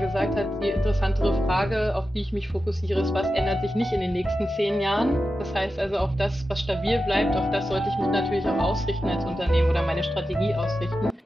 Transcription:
Already playing: upright bass A1, grand piano F#5
0.18 grand piano F#3 A3 C#4 E4
0.33 upright bass G1
0.62 grand piano D5
0.76 upright bass F#1
1.21 grand piano F#3 A3 C4 E4
1.48 upright bass C2
1.62 upright bass B1
2.50 upright bass E2
2.95 grand piano G3 B3 D4 F#4
3.22 grand piano E5, muted upright bass stroke
3.37 upright bass B1, grand piano F#5
3.81 grand piano F#5
3.96 upright bass F#2
4.10 upright bass A2
4.24 upright bass D2, grand piano E5
4.69 grand piano D5
4.97 grand piano A3 B3 D#4 F4
5.11 upright bass C#2, grand piano B4
5.83 upright bass C#2
5.99 upright bass C2
6.73 grand piano E5
6.86 upright bass G1, grand piano F#5
7.14 grand piano G3 B3 D4 E4
7.25 upright bass B1, grand piano F5
7.30 grand piano F#5
7.72 upright bass E1, grand piano G5
8.00 grand piano G3 B3 D4 F#4
8.17 grand piano F#5
8.44 upright bass E2, grand piano G3 B3 C#4 E4
8.60 upright bass A1, grand piano A5
9.02 grand piano G3 B3 C#4 E4
9.31 upright bass C#2
9.46 upright bass D2, grand piano B4
9.76 grand piano C#5
9.91 grand piano D5
10.33 upright bass A1, grand piano E5
10.63 grand piano C#5
10.92 grand piano A4
11.04 grand piano G3 B3 C4 E4

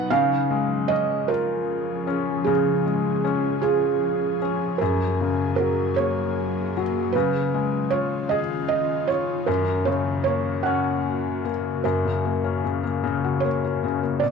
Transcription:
Already playing: felt piano F#3 B3 D#4
0.10 felt piano C#3 F5, ambient pad F3 C#4 G#4
0.50 felt piano G#3
0.88 felt piano C#4 D#5
1.28 felt piano F4 A#4
2.07 felt piano C#4
2.44 felt piano C#3 G#4
2.86 felt piano G#3
3.24 felt piano C#4
3.62 felt piano F4 G#4
4.42 felt piano C#4
4.78 felt piano F#2 A#4, ambient pad F#3 A#3
5.21 felt piano C#3
5.56 felt piano F#3 A#4
5.96 felt piano A#3 C#5
6.77 felt piano F#3
7.12 felt piano C#3 B4, ambient pad D#3 C#4 F4
7.54 felt piano G#3
7.90 felt piano F4 C#5
8.29 felt piano G#4 D#5
8.68 felt piano D#5
9.07 felt piano F4 C#5
9.46 felt piano F#2 A#4, ambient pad C#3 A#3 F#4
9.85 felt piano C#3 C#5
10.24 felt piano A#3 C#5
10.63 felt piano C#4 F#5
11.45 felt piano A#3
11.84 felt piano F#2 A#4
12.05 felt piano C#3
12.25 felt piano A#3
12.44 felt piano C#4
12.64 felt piano C#3
12.83 felt piano A#3
13.04 felt piano C#3
13.24 felt piano F#4
13.40 felt piano A#3 C#5
13.64 felt piano C#4
13.84 felt piano C#3
14.03 felt piano A#3
14.20 felt piano B2 D5

